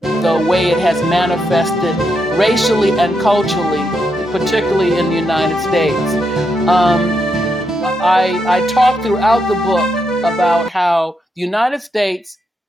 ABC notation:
X:1
M:6/8
L:1/16
Q:3/8=123
K:Dmix
V:1 name="Accordion"
c2 d3/2 c/2 B2 A2 B4 | c2 A2 G2 G6 | c2 d2 B2 A2 B4 | c2 B2 A2 G6 |
c2 d2 B2 A2 B4 | c2 A2 G2 G6 | c2 d2 B4 A2 c2 | d8- d2 z2 |
c2 d2 B2 A2 B4 | c2 A2 G2 G6 | c2 d2 B2 A2 B4 |]
V:2 name="Steel-string acoustic guitar"
[D,,A,,D,A,DF] [D,A,DF]2 [D,A,DF] [D,A,DF]2 [D,,A,,D,A,DF] [D,A,DF]2 [D,A,DF] [D,A,DF]2 | [C,E,G,CG] [G,CG]2 [G,CG] [E,G,CG]2 [C,E,G,CG] [G,CG]2 [G,CG] [E,G,CG]2 | [D,,A,,D,A,DF] [D,A,DF]2 [D,A,DF] [D,A,DF]2 [D,,A,,D,A,DF] [D,A,DF]2 [D,A,DF] [D,A,DF]2 | [C,E,G,CG] [G,CG]2 [G,CG] [E,G,CG]2 [C,E,G,CG] [G,CG]2 [G,CG] [E,G,CG]2 |
[D,,A,,D,A,DF] [D,A,DF]2 [D,A,DF] [D,A,DF]2 [D,,A,,D,A,DF] [D,A,DF]2 [D,A,DF] [D,A,DF]2 | [C,E,G,CG] [G,CG]2 [G,CG] [E,G,CG]2 [C,E,G,CG] [G,C]2 [G,CG] [E,G,CG]2 | [D,,A,,D,A,DF] [D,A,DF]2 [D,A,DF] [D,A,DF]2 [D,,A,,D,A,DF] [D,A,DF]2 [D,A,DF] [D,A,DF]2 | [D,,A,,D,A,DE] [D,A,DE]2 [D,A,DE] [D,A,DE]2 [D,,A,,D,A,DE] [D,A,DE]2 [D,A,DE] [D,A,DE]2 |
z12 | z12 | z12 |]
V:3 name="String section" clef=bass
[D,,D,]12- | [D,,D,]12- | [D,,D,]12- | [D,,D,]12 |
[D,,D,]12- | [D,,D,]12- | [D,,D,]12- | [D,,D,]12 |
[D,,D,]12- | [D,,D,]12- | [D,,D,]12 |]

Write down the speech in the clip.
the way it has manifested racially and culturally, particularly in the United States. Um, I, I talk throughout the book about how the United States